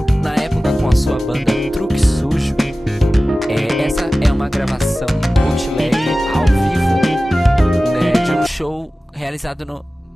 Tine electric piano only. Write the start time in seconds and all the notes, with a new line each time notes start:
Already playing: G5
0.37 F5
0.64 D#4 F4 G#4 C5 D#5
1.06 D#4 F4 G#4 C5
1.47 D#4 F4 G#4 C5
3.01 D#4 F4 G#4 C5
3.28 D#4 F4 G#4 D#5
3.69 D#4 F4 G#4 C5
4.81 G#4 C#5
4.96 A#4 D#5
5.23 C5 F5
5.36 C#4 F4 G4 C5
6.06 C#4 F4 G4 C5
6.90 C#4 F4 G4 A#4
6.97 C5
7.58 D#4 G4 G#4 C5
8.28 D#4 G4 G#4 C5